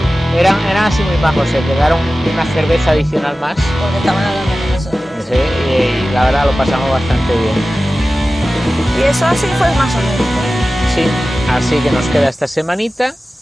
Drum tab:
CC |----------------|----------------|----------------|----------------|
HH |o---o---o---o---|o---o---o---o---|o---o---o---o---|o---o---o---o---|
SD |----o-----o-o---|--o-o-------o---|----o-------o---|--o-o-----o-o---|
BD |o-------o-o-----|o-------o-o-----|o-------o-o-----|o-------o-o-----|

CC |----------------|x---------------|----------------|
HH |o---o---o-------|----o---o---o---|o---o---o---o---|
SD |----o-----o-oooo|----o-------o---|----o-------o---|
BD |o-------o-o-----|o------oo-------|o-o----oo-------|